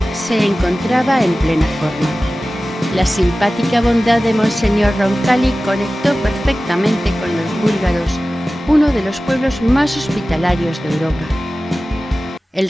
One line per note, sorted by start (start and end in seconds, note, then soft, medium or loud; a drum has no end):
0.00 0.18 F2 loud
0.00 0.18 C3 loud
0.00 0.19 F3 medium
0.00 0.20 A3 loud
0.00 0.21 C4 loud
0.00 0.20 D4 loud
0.00 1.60 A4 medium
0.00 0.21 A4 loud
0.00 0.21 C5 loud
0.00 2.40 F5 medium
0.00 8.03 D6 medium
0.19 0.38 F2 medium
0.19 0.38 C3 medium
0.19 0.40 F3 medium
0.19 0.36 F3 medium
0.19 0.41 A3 medium
0.19 0.41 C4 medium
0.19 0.41 D4 medium
0.19 0.42 A4 medium
0.19 0.42 C5 medium
0.19 open hi-hat medium
0.29 snare soft
0.39 0.58 F2 medium
0.39 0.58 C3 medium
0.39 0.59 F3 medium
0.39 0.60 A3 medium
0.39 0.60 C4 medium
0.39 0.61 D4 medium
0.39 0.61 A4 medium
0.39 0.62 C5 medium
0.39 snare loud
0.39 open hi-hat medium
0.39 tambourine loud
0.51 0.67 F3 medium
0.59 0.78 F2 loud
0.59 0.79 C3 medium
0.59 0.79 F3 medium
0.59 0.79 A3 loud
0.59 0.80 C4 loud
0.59 0.80 D4 loud
0.59 0.80 A4 loud
0.59 0.80 C5 loud
0.59 kick medium
0.59 open hi-hat medium
0.80 0.99 F2 medium
0.80 0.90 F2 loud
0.80 1.00 C3 medium
0.80 1.00 F3 medium
0.80 1.00 A3 medium
0.80 1.01 C4 medium
0.80 1.01 D4 medium
0.80 1.01 A4 loud
0.80 1.01 C5 loud
0.80 open hi-hat medium
0.90 1.11 A2 medium
1.00 1.19 F2 medium
1.00 1.20 C3 medium
1.00 1.20 F3 medium
1.00 1.19 A3 medium
1.00 1.20 C4 medium
1.00 1.21 D4 medium
1.00 1.21 A4 medium
1.00 1.21 C5 medium
1.00 open hi-hat medium
1.11 1.36 D2 medium
1.20 1.40 F2 loud
1.20 1.41 C3 loud
1.20 1.39 F3 loud
1.20 1.39 A3 loud
1.20 1.42 C4 loud
1.20 1.40 D4 loud
1.20 1.40 A4 loud
1.20 1.40 C5 medium
1.20 snare loud
1.20 open hi-hat medium
1.20 tambourine medium
1.39 1.49 D#2 loud
1.39 1.60 F2 loud
1.39 1.60 C3 medium
1.39 1.59 F3 medium
1.39 1.59 A3 medium
1.39 1.61 C4 medium
1.39 1.60 D4 medium
1.39 1.60 A4 medium
1.39 1.60 C5 medium
1.39 kick loud
1.39 open hi-hat medium
1.59 1.69 D2 medium
1.59 1.78 D3 loud
1.59 1.81 F3 loud
1.59 1.79 A3 medium
1.59 1.80 C4 medium
1.59 1.82 D4 medium
1.59 1.81 F4 loud
1.59 1.81 C5 loud
1.59 2.42 C5 medium
1.59 kick loud
1.59 crash loud
1.80 2.06 D2 medium
1.80 2.00 D3 medium
1.80 2.01 F3 medium
1.80 2.00 A3 medium
1.80 2.00 C4 medium
1.80 2.02 D4 medium
1.80 2.02 F4 medium
1.80 2.02 C5 medium
1.80 open hi-hat medium
2.01 2.20 D3 medium
2.01 2.22 F3 medium
2.01 2.20 A3 medium
2.01 2.21 C4 medium
2.01 2.22 D4 medium
2.01 2.22 F4 medium
2.01 2.22 C5 medium
2.01 snare loud
2.01 open hi-hat medium
2.01 tambourine loud
2.11 2.36 A1 medium
2.21 2.40 D3 loud
2.21 2.41 F3 loud
2.21 2.41 A3 loud
2.21 2.41 C4 loud
2.21 2.42 D4 loud
2.21 2.42 F4 loud
2.21 2.41 C5 loud
2.21 kick medium
2.21 open hi-hat medium
2.41 2.50 C2 medium
2.41 2.60 C3 loud
2.41 2.60 F3 loud
2.41 2.61 A3 loud
2.41 2.61 C4 loud
2.41 2.62 D4 loud
2.41 3.22 A4 medium
2.41 2.62 A4 loud
2.41 4.81 F5 medium
2.41 open hi-hat medium
2.51 2.68 C2 medium
2.61 2.80 C3 medium
2.61 2.81 F3 medium
2.61 2.82 A3 medium
2.61 2.81 C4 medium
2.61 2.83 D4 medium
2.61 2.82 A4 medium
2.61 open hi-hat medium
2.81 3.00 C3 medium
2.81 3.01 F3 loud
2.81 3.01 A3 loud
2.81 3.01 C4 loud
2.81 3.02 D4 loud
2.81 3.02 A4 loud
2.81 snare medium
2.81 open hi-hat medium
2.81 tambourine loud
2.92 3.08 C2 medium
3.01 3.21 C3 medium
3.01 3.21 F3 loud
3.01 3.21 A3 loud
3.01 3.21 C4 loud
3.01 3.23 D4 medium
3.01 3.22 A4 loud
3.01 kick loud
3.01 open hi-hat medium
3.21 3.31 A#1 loud
3.21 3.40 A#2 medium
3.21 3.41 F3 loud
3.21 3.42 A#3 loud
3.21 3.43 D4 loud
3.21 3.43 F4 loud
3.21 4.83 A#4 medium
3.21 3.43 A#4 loud
3.21 kick loud
3.21 open hi-hat medium
3.41 3.58 A#2 medium
3.41 3.61 A#2 medium
3.41 3.62 F3 loud
3.41 3.62 A#3 medium
3.41 3.63 D4 medium
3.41 3.63 F4 loud
3.41 3.63 A#4 loud
3.41 open hi-hat medium
3.54 snare soft
3.62 3.81 A#2 medium
3.62 3.82 F3 medium
3.62 3.83 A#3 medium
3.62 3.84 D4 medium
3.62 3.84 F4 medium
3.62 3.84 A#4 medium
3.62 snare loud
3.62 open hi-hat medium
3.62 tambourine loud
3.72 3.89 A#2 medium
3.82 4.02 A#2 loud
3.82 4.02 F3 loud
3.82 4.03 A#3 loud
3.82 4.04 D4 medium
3.82 4.03 F4 loud
3.82 4.04 A#4 loud
3.82 kick medium
3.82 open hi-hat medium
4.03 4.14 A#1 loud
4.03 4.21 A#2 medium
4.03 4.22 F3 loud
4.03 4.23 A#3 medium
4.03 4.24 D4 medium
4.03 4.24 F4 medium
4.03 4.24 A#4 loud
4.03 open hi-hat medium
4.14 4.34 D2 medium
4.23 4.42 A#2 medium
4.23 4.42 F3 medium
4.23 4.43 A#3 medium
4.23 4.44 D4 medium
4.23 4.44 F4 medium
4.23 4.44 A#4 medium
4.23 open hi-hat medium
4.34 4.59 G1 medium
4.43 4.62 A#2 loud
4.43 4.63 F3 medium
4.43 4.63 A#3 loud
4.43 4.64 D4 loud
4.43 4.64 F4 loud
4.43 4.64 A#4 loud
4.43 snare loud
4.43 open hi-hat medium
4.43 tambourine medium
4.63 4.72 A#1 loud
4.63 4.82 A#2 medium
4.63 4.83 F3 medium
4.63 4.83 A#3 medium
4.63 4.84 D4 medium
4.63 4.83 F4 medium
4.63 4.84 A#4 loud
4.63 kick medium
4.63 open hi-hat medium
4.83 4.92 C2 loud
4.83 5.02 C3 medium
4.83 5.03 G3 loud
4.83 5.04 C4 loud
4.83 5.04 D#4 loud
4.83 5.04 G4 loud
4.83 6.43 C5 medium
4.83 5.06 D5 loud
4.83 6.43 D#5 medium
4.83 kick loud
4.83 open hi-hat medium
5.04 5.29 C2 medium
5.04 5.22 C3 medium
5.04 5.23 G3 medium
5.04 5.25 C4 loud
5.04 5.25 D#4 medium
5.04 5.25 G4 loud
5.04 5.26 D5 medium
5.04 open hi-hat medium
5.14 snare soft
5.24 5.42 C3 medium
5.24 5.43 G3 medium
5.24 5.44 C4 medium
5.24 5.44 D#4 medium
5.24 5.44 G4 medium
5.24 5.46 D5 medium
5.24 snare loud
5.24 open hi-hat medium
5.24 tambourine loud
5.35 5.59 G2 medium
5.43 5.62 C3 loud
5.43 5.63 G3 medium
5.43 5.64 C4 loud
5.43 5.64 D#4 loud
5.43 5.64 G4 loud
5.43 5.64 D5 loud
5.43 kick medium
5.43 open hi-hat medium
5.63 5.82 C3 medium
5.63 5.72 C3 loud
5.63 5.83 G3 loud
5.63 5.84 C4 medium
5.63 5.84 D#4 medium
5.63 5.84 G4 loud
5.63 5.85 D5 loud
5.63 open hi-hat medium
5.75 5.91 C2 medium
5.84 6.02 C3 medium
5.84 6.02 G3 medium
5.84 6.04 C4 medium
5.84 6.04 D#4 medium
5.84 6.04 G4 medium
5.84 6.05 D5 medium
5.84 open hi-hat medium
6.03 6.21 C3 loud
6.03 6.22 G3 medium
6.03 6.23 C4 medium
6.03 6.23 D#4 loud
6.03 6.23 G4 loud
6.03 6.24 D5 loud
6.03 snare loud
6.03 open hi-hat medium
6.03 tambourine loud
6.15 6.31 A1 medium
6.22 6.43 C3 medium
6.22 6.43 G3 medium
6.22 6.43 C4 medium
6.22 6.43 D#4 medium
6.22 6.44 G4 loud
6.22 6.44 D5 medium
6.22 kick medium
6.22 open hi-hat medium
6.43 6.63 F2 medium
6.43 6.53 F2 loud
6.43 6.64 C3 loud
6.43 6.63 F3 loud
6.43 6.63 A3 loud
6.43 6.65 C4 loud
6.43 6.64 D4 loud
6.43 6.64 A4 loud
6.43 8.05 A4 medium
6.43 6.65 C5 loud
6.43 8.05 F5 medium
6.43 kick loud
6.43 open hi-hat medium
6.64 6.84 F2 medium
6.64 6.84 C3 medium
6.64 6.83 F3 medium
6.64 6.82 F3 medium
6.64 6.84 A3 medium
6.64 6.85 C4 medium
6.64 6.84 D4 loud
6.64 6.85 A4 loud
6.64 6.85 C5 medium
6.64 open hi-hat medium
6.84 7.04 F2 medium
6.84 7.04 C3 medium
6.84 7.03 F3 medium
6.84 7.03 A3 medium
6.84 7.05 C4 medium
6.84 7.04 D4 medium
6.84 7.05 A4 medium
6.84 7.05 C5 medium
6.84 snare loud
6.84 open hi-hat medium
6.84 tambourine loud
6.97 7.13 F3 medium
7.04 7.25 F2 loud
7.04 7.25 C3 loud
7.04 7.24 F3 medium
7.04 7.25 A3 medium
7.04 7.26 C4 loud
7.04 7.25 D4 loud
7.04 7.25 A4 loud
7.04 7.26 C5 loud
7.04 kick medium
7.04 open hi-hat medium
7.25 7.45 F2 medium
7.25 7.35 F2 medium
7.25 7.46 C3 medium
7.25 7.45 F3 medium
7.25 7.46 A3 medium
7.25 7.47 C4 medium
7.25 7.46 D4 medium
7.25 7.47 A4 loud
7.25 7.47 C5 loud
7.25 open hi-hat medium
7.35 7.55 A2 medium
7.46 7.65 F2 medium
7.46 7.66 C3 medium
7.46 7.64 F3 medium
7.46 7.65 A3 medium
7.46 7.66 C4 medium
7.46 7.66 D4 medium
7.46 7.67 A4 medium
7.46 7.67 C5 loud
7.46 open hi-hat medium
7.55 7.64 D2 medium
7.66 7.84 D2 medium
7.66 7.85 F2 loud
7.66 7.85 C3 loud
7.66 7.85 F3 loud
7.66 7.86 A3 medium
7.66 7.86 C4 loud
7.66 7.86 D4 loud
7.66 7.87 A4 loud
7.66 7.87 C5 loud
7.66 snare loud
7.66 open hi-hat medium
7.66 tambourine loud
7.86 8.05 F2 medium
7.86 8.05 C3 medium
7.86 8.04 F3 medium
7.86 8.06 A3 medium
7.86 8.06 C4 medium
7.86 8.06 D4 medium
7.86 8.06 A4 medium
7.86 8.06 C5 medium
7.86 kick loud
7.86 open hi-hat medium
8.05 8.56 F2 medium
8.05 8.65 F3 medium
8.05 8.66 A3 medium
8.05 8.68 C4 medium
8.05 8.65 F4 medium
8.05 kick medium
8.05 open hi-hat medium
8.47 snare loud
8.47 open hi-hat medium
8.67 8.75 A2 medium
8.67 9.68 A3 medium
8.67 9.70 C4 medium
8.67 9.67 F4 medium
8.67 kick medium
8.71 9.68 F3 medium
8.87 9.04 F2 medium
8.87 9.67 F3 medium
8.87 9.68 A3 medium
8.87 9.70 C4 medium
8.87 9.68 F4 medium
8.87 kick loud
8.87 open hi-hat medium
8.98 snare soft
9.27 9.36 C2 medium
9.27 snare medium
9.27 open hi-hat soft
9.48 9.65 G2 medium
9.48 kick medium
9.67 10.18 C2 medium
9.67 10.27 C3 medium
9.67 10.28 D#3 medium
9.67 10.28 G3 medium
9.67 10.29 C4 medium
9.67 10.27 G4 medium
9.67 kick loud
9.67 open hi-hat soft
10.09 snare medium
10.09 open hi-hat soft
10.28 10.37 F2 medium
10.28 11.28 D#3 medium
10.28 11.29 G3 medium
10.28 11.30 C4 medium
10.28 11.29 G4 medium
10.28 kick medium
10.32 11.31 C3 medium
10.49 10.66 C2 medium
10.49 11.29 C3 medium
10.49 11.29 D#3 medium
10.49 11.30 G3 medium
10.49 11.32 C4 medium
10.49 11.31 G4 medium
10.49 kick loud
10.49 open hi-hat medium
10.60 snare soft
10.89 10.98 G2 medium
10.89 snare medium
10.89 open hi-hat soft
11.10 11.27 E2 medium
11.10 kick medium
11.21 snare soft
11.29 11.80 F2 medium
11.29 11.89 F3 medium
11.29 11.90 A3 medium
11.29 11.90 C4 medium
11.29 11.88 F4 medium
11.29 kick loud
11.29 open hi-hat medium
11.71 snare loud
11.71 open hi-hat soft
11.89 11.99 A2 medium
11.89 12.38 F3 medium
11.89 12.38 A3 medium
11.89 12.38 C4 medium
11.89 12.38 F4 medium
11.89 kick medium
12.11 12.28 F2 medium
12.11 12.38 F3 medium
12.11 12.38 A3 medium
12.11 12.38 C4 medium
12.11 12.38 F4 medium
12.11 kick loud
12.11 open hi-hat medium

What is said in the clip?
se encontraba en plena forma. La simpática bondad de Monseñor Roncalli conectó perfectamente con los búlgaros, uno de los pueblos más hospitalarios de Europa. El